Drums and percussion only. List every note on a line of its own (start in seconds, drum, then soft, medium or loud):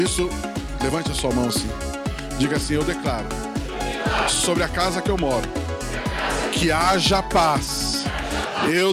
0.06 kick loud
0.06 closed hi-hat medium
0.06 open hi-hat medium
0.19 finger snap medium
0.19 closed hi-hat soft
0.31 open hi-hat loud
0.31 tambourine medium
0.43 snare medium
0.43 closed hi-hat medium
0.55 kick loud
0.55 snare loud
0.55 closed hi-hat medium
0.55 tambourine medium
0.68 closed hi-hat soft
0.80 open hi-hat loud
0.80 tambourine medium
0.94 closed hi-hat medium
0.94 closed hi-hat soft
1.06 kick loud
1.06 closed hi-hat medium
1.06 tambourine medium
1.19 finger snap medium
1.19 closed hi-hat soft
1.31 open hi-hat loud
1.31 tambourine medium
1.44 closed hi-hat medium
1.55 kick loud
1.55 snare loud
1.55 closed hi-hat medium
1.55 tambourine medium
1.69 closed hi-hat soft
1.81 open hi-hat loud
1.81 tambourine medium
1.94 closed hi-hat medium
2.06 kick loud
2.06 closed hi-hat medium
2.06 tambourine loud
2.19 finger snap medium
2.19 closed hi-hat soft
2.31 open hi-hat loud
2.31 tambourine medium
2.44 closed hi-hat medium
2.56 kick loud
2.56 snare loud
2.56 closed hi-hat medium
2.56 tambourine medium
2.69 closed hi-hat soft
2.80 snare soft
2.80 open hi-hat loud
2.80 tambourine medium
2.94 closed hi-hat medium
3.06 kick loud
3.06 closed hi-hat medium
3.06 tambourine medium
3.19 closed hi-hat soft
3.31 finger snap medium
3.31 open hi-hat loud
3.31 tambourine medium
3.44 closed hi-hat medium
3.55 kick loud
3.55 snare loud
3.55 closed hi-hat medium
3.55 tambourine medium
3.68 closed hi-hat soft
3.80 snare loud
3.80 open hi-hat loud
3.80 tambourine medium
3.93 closed hi-hat medium
4.06 kick loud
4.06 snare loud
4.06 closed hi-hat medium
4.06 tambourine medium
4.18 finger snap medium
4.18 closed hi-hat soft
4.30 open hi-hat loud
4.30 tambourine medium
4.43 snare medium
4.43 closed hi-hat medium
4.55 kick loud
4.55 snare loud
4.55 closed hi-hat medium
4.55 tambourine medium
4.68 closed hi-hat soft
4.80 open hi-hat loud
4.80 tambourine medium
4.93 closed hi-hat soft
4.93 closed hi-hat medium
5.05 kick loud
5.05 closed hi-hat medium
5.05 tambourine medium
5.18 finger snap medium
5.18 closed hi-hat soft
5.31 snare loud
5.31 open hi-hat loud
5.31 tambourine medium
5.43 finger snap medium
5.43 closed hi-hat medium
5.55 snare loud
5.55 snare soft
5.55 closed hi-hat medium
5.55 tambourine medium
5.68 closed hi-hat soft
5.81 open hi-hat loud
5.81 tambourine medium
5.94 closed hi-hat medium
6.06 kick loud
6.06 closed hi-hat medium
6.06 tambourine medium
6.06 shaker medium
6.18 finger snap medium
6.18 closed hi-hat soft
6.18 shaker soft
6.30 open hi-hat loud
6.30 tambourine medium
6.30 shaker loud
6.43 closed hi-hat medium
6.43 shaker soft
6.55 kick loud
6.55 snare loud
6.55 closed hi-hat medium
6.55 tambourine medium
6.55 shaker soft
6.68 closed hi-hat soft
6.68 shaker soft
6.80 snare soft
6.80 open hi-hat loud
6.80 tambourine medium
6.80 shaker medium
6.93 closed hi-hat medium
6.93 shaker soft
7.06 kick loud
7.06 closed hi-hat medium
7.06 tambourine medium
7.06 shaker medium
7.19 closed hi-hat soft
7.31 finger snap medium
7.31 open hi-hat loud
7.31 tambourine medium
7.31 shaker loud
7.43 closed hi-hat medium
7.43 shaker soft
7.55 kick loud
7.55 snare loud
7.55 closed hi-hat medium
7.55 tambourine medium
7.55 shaker soft
7.68 closed hi-hat soft
7.68 shaker soft
7.80 open hi-hat loud
7.80 tambourine medium
7.80 shaker medium
7.94 closed hi-hat medium
7.94 shaker soft
8.06 kick loud
8.06 closed hi-hat medium
8.06 open hi-hat medium
8.06 shaker medium
8.18 finger snap medium
8.18 closed hi-hat soft
8.18 shaker soft
8.31 open hi-hat loud
8.31 tambourine medium
8.31 shaker loud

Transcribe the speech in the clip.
isso, levante a sua mão assim. Diga assim: Eu declaro sobre a casa que eu moro que haja paz. Eu